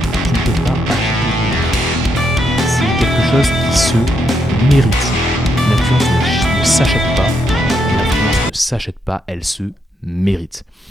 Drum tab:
CC |----------------|x---------------|--------------x-|----------------|
HH |o---o-----------|----o---o---o---|o---o---o---o---|----o---o---o---|
SD |--------o-------|--------o-------|--------o-------|--------o-------|
T1 |----------oo----|----------------|----------------|----------------|
T2 |------------o---|----------------|----------------|----------------|
FT |--------------oo|----------------|----------------|----------------|
BD |ooooooo---------|o--o--o-----o---|o--o--o-----o-o-|---o--o-----o---|

CC |--------------x-|
HH |o---o---o---o---|
SD |--------o-------|
T1 |----------------|
T2 |----------------|
FT |----------------|
BD |o--o--o-----o-o-|